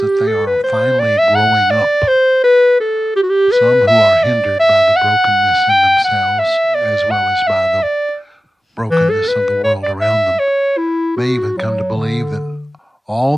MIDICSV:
0, 0, Header, 1, 2, 480
1, 0, Start_track
1, 0, Tempo, 721154
1, 183, Time_signature, 3, 2, 24, 8
1, 6421, Tempo, 744417
1, 6901, Tempo, 780234
1, 8374, End_track
2, 0, Start_track
2, 0, Title_t, "Clarinet"
2, 0, Program_c, 0, 71
2, 0, Note_on_c, 0, 67, 82
2, 179, Note_on_c, 0, 69, 95
2, 189, Note_off_c, 0, 67, 0
2, 302, Note_off_c, 0, 69, 0
2, 309, Note_on_c, 0, 71, 81
2, 418, Note_off_c, 0, 71, 0
2, 422, Note_on_c, 0, 72, 88
2, 662, Note_on_c, 0, 74, 107
2, 672, Note_off_c, 0, 72, 0
2, 788, Note_on_c, 0, 76, 98
2, 798, Note_off_c, 0, 74, 0
2, 897, Note_on_c, 0, 78, 105
2, 907, Note_off_c, 0, 76, 0
2, 1135, Note_on_c, 0, 74, 102
2, 1145, Note_off_c, 0, 78, 0
2, 1382, Note_on_c, 0, 72, 99
2, 1392, Note_off_c, 0, 74, 0
2, 1617, Note_off_c, 0, 72, 0
2, 1621, Note_on_c, 0, 71, 105
2, 1860, Note_off_c, 0, 71, 0
2, 1863, Note_on_c, 0, 69, 83
2, 2099, Note_off_c, 0, 69, 0
2, 2103, Note_on_c, 0, 67, 93
2, 2147, Note_on_c, 0, 66, 78
2, 2157, Note_off_c, 0, 67, 0
2, 2191, Note_on_c, 0, 67, 100
2, 2201, Note_off_c, 0, 66, 0
2, 2341, Note_on_c, 0, 71, 105
2, 2351, Note_off_c, 0, 67, 0
2, 2572, Note_off_c, 0, 71, 0
2, 2576, Note_on_c, 0, 76, 108
2, 2816, Note_on_c, 0, 74, 90
2, 2826, Note_off_c, 0, 76, 0
2, 3054, Note_off_c, 0, 74, 0
2, 3058, Note_on_c, 0, 76, 105
2, 3302, Note_on_c, 0, 78, 101
2, 3312, Note_off_c, 0, 76, 0
2, 3788, Note_on_c, 0, 79, 108
2, 3798, Note_off_c, 0, 78, 0
2, 4017, Note_off_c, 0, 79, 0
2, 4021, Note_on_c, 0, 78, 91
2, 4252, Note_on_c, 0, 76, 89
2, 4262, Note_off_c, 0, 78, 0
2, 4491, Note_on_c, 0, 74, 103
2, 4501, Note_off_c, 0, 76, 0
2, 4730, Note_on_c, 0, 78, 90
2, 4740, Note_off_c, 0, 74, 0
2, 4972, Note_on_c, 0, 76, 100
2, 4982, Note_off_c, 0, 78, 0
2, 5211, Note_on_c, 0, 74, 86
2, 5221, Note_off_c, 0, 76, 0
2, 5452, Note_off_c, 0, 74, 0
2, 5927, Note_on_c, 0, 52, 98
2, 6058, Note_on_c, 0, 69, 80
2, 6068, Note_off_c, 0, 52, 0
2, 6174, Note_on_c, 0, 71, 80
2, 6184, Note_off_c, 0, 69, 0
2, 6411, Note_off_c, 0, 71, 0
2, 6415, Note_on_c, 0, 73, 87
2, 6470, Note_off_c, 0, 73, 0
2, 6538, Note_on_c, 0, 74, 77
2, 6592, Note_off_c, 0, 74, 0
2, 6654, Note_on_c, 0, 76, 84
2, 6899, Note_on_c, 0, 73, 76
2, 6908, Note_off_c, 0, 76, 0
2, 7134, Note_on_c, 0, 64, 72
2, 7143, Note_off_c, 0, 73, 0
2, 7373, Note_off_c, 0, 64, 0
2, 7377, Note_on_c, 0, 66, 73
2, 7623, Note_on_c, 0, 54, 65
2, 7633, Note_off_c, 0, 66, 0
2, 7867, Note_on_c, 0, 50, 61
2, 7876, Note_off_c, 0, 54, 0
2, 8342, Note_off_c, 0, 50, 0
2, 8374, End_track
0, 0, End_of_file